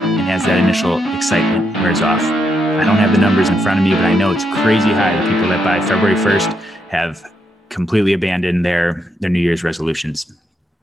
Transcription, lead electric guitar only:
Already playing: E4
0.18 C#4
0.40 B3
0.63 A3
0.83 B3
1.05 C#4
2.87 A3
3.06 B3
3.39 C#4
3.71 C#4
4.13 E4
4.36 C#4
4.57 D4

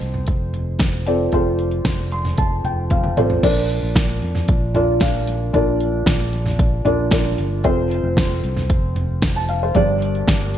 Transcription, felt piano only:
Already playing: C4 F4 A4 C5 D#5
1.06 C4 F4 A4 D5
1.33 C4 F4 A4 C5
2.12 C6
2.38 A5
2.65 G5
2.91 F5
3.17 C4 F4 A4 C5 D5
3.43 A#2 D4 F4 A#4 D5
4.74 D4 F4 A#4 D5
5.01 D4 F4 A#4 F5
5.53 A#2 D4 F4 A#4 D5
6.85 D4 F4 A#4 D5
7.11 D4 F4 A#4 D5
7.64 C4 F4 A4 C5
9.36 A5
9.49 F5
9.63 C5
9.75 G2 D4 G4 A#4 D5

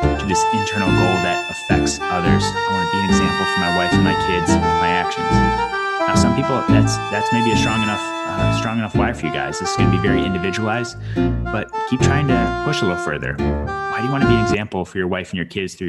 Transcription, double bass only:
0.02 D2
0.86 A1
1.70 D2
2.25 G1
3.08 D2
3.91 G1
4.19 D2
4.47 E2
5.30 A#1
6.13 E2
6.69 A1
7.52 E1
8.37 A1
8.94 D2
9.78 A1
10.06 D2
10.89 G#1
11.17 A#1
12.00 F1
12.28 A#1
13.11 C2
13.39 D2
14.22 A1
14.50 D2

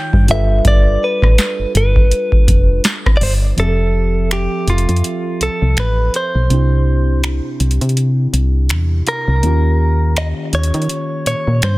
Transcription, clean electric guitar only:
Already playing: G5
0.31 E5
0.68 D5
1.04 B4
1.77 B4
3.17 D5
3.23 C5
3.60 A4
4.33 G4
4.70 F4
5.43 A4
5.80 B4
6.16 C5
9.08 A#4
10.18 D#5
10.55 C#5
11.27 C#5
11.64 C5

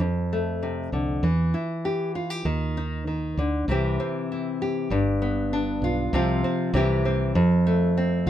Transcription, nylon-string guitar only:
0.00 F2
0.33 A3
0.63 C3
0.93 D3
1.23 E3
1.54 E4
1.85 G4
2.15 F4
2.30 G4
2.45 D#3
2.77 D#4
3.07 D#3
3.38 D3
3.69 C3 E3 C4 E4 G4
4.00 C4
4.32 E4
4.62 G4
4.91 G2
5.22 B3
5.53 D4
5.84 F4
6.13 C3 F3 C4 F4
6.44 C4
6.74 C3 E3 C4 E4 G4
7.05 C4
7.35 F2
7.67 A3
7.97 C4

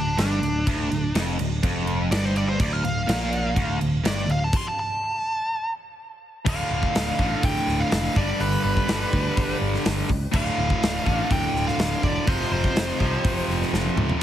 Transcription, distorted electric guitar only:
Already playing: D2
0.17 G2
0.41 D2
0.66 D2
0.90 D2
1.14 F2
1.39 D2
1.63 F2
2.11 G2
2.60 D2
2.84 D2
3.07 A#2
3.56 D2
3.81 D2
4.04 G2
4.27 D2
6.45 D2 A2 D3
7.17 D2 A2 D3
8.15 G2 D3 G3
8.88 G2 D3 G3
10.32 D2 A2 D3
11.04 D2 A2 D3
12.26 F2 C3 F3
12.99 F2 C3 F3
14.19 D2

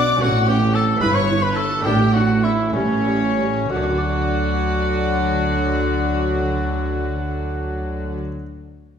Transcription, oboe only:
Already playing: D5
0.21 F#4
0.48 G4
0.74 A4
1.01 B4
1.15 C#5
1.42 B4
1.56 A4
1.85 G4
2.14 F#4
2.44 E4
2.74 C#4
3.70 F#4

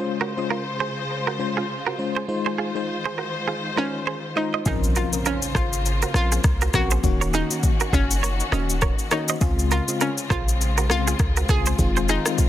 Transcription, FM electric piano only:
Already playing: G#3 C#4 F4 C5
0.37 G#3 C#4 F4 C5
1.39 G#3 C#4 F4 C5
1.98 G#3 C#4 F4 C5
2.28 G#3 D#4 F4 C5
2.75 G#3 D#4 F4 C5
3.76 G#3 D#4 F4 C5
4.36 G#3 D#4 F4 C5
4.65 F3 C4 C#4 A#4
5.13 F3 C4 C#4 A#4
6.14 F3 C4 C#4 A#4
6.73 F3 C4 C#4 A#4
7.03 D#3 A#3 C#4 F#4
7.50 D#3 A#3 C#4 F#4
8.52 D#3 A#3 C#4 F#4
9.11 D#3 A#3 C#4 F#4
9.41 C#3 G#3 C4 F4
9.88 C#3 G#3 C4 F4
10.89 C#3 G#3 C4 F4
11.49 C#3 G#3 C4 F4
11.78 D#3 G#3 C4 F4
12.25 D#3 G#3 C4 F4

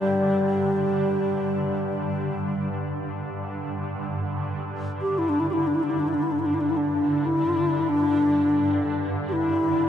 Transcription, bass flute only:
Already playing: G3
5.02 G4
5.18 E4
5.29 D4
5.40 E4
5.50 E4 G4
5.67 D4
5.75 E4
5.83 D4
5.91 E4
6.00 D4
6.08 E4
6.14 D4
6.23 E4
6.32 D4
6.39 E4
6.46 D4
6.54 E4
6.61 D4
6.70 E4
6.77 D4
7.26 E4
7.89 D4
9.29 E4 G4

